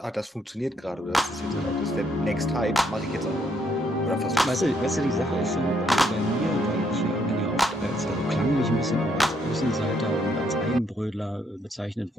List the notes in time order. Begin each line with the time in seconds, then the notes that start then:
0.36 D#2 D#3 G#3 C#4 F4
1.16 clap
1.97 G#2 A#3 C4 G4
2.77 clap
3.58 F2 F3 G#3 D#4
4.38 clap
5.19 A#2 C#4 C5
5.90 clap
6.00 clap
6.80 D#2 D#3 F4 C#5
7.61 clap
8.41 G#2 A#3 G4 C5
9.22 clap
10.02 F2 F3 G#3 G4 D#5